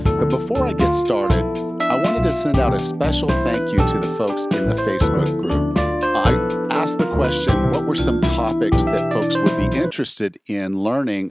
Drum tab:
HH |xxxxx|xxxxx|xxxxx|xxxxx|
SD |---o-|---o-|--oo-|---o-|
BD |o----|o----|o----|o----|

HH |xxxxx|xxxxx|xxxxx|xxxxx|
SD |---o-|---o-|---o-|---oo|
BD |o----|o----|o----|o----|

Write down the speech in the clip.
But before I get started, I wanted to send out a special thank you to the folks in the Facebook group. I asked the question what were some topics that folks would be interested in learning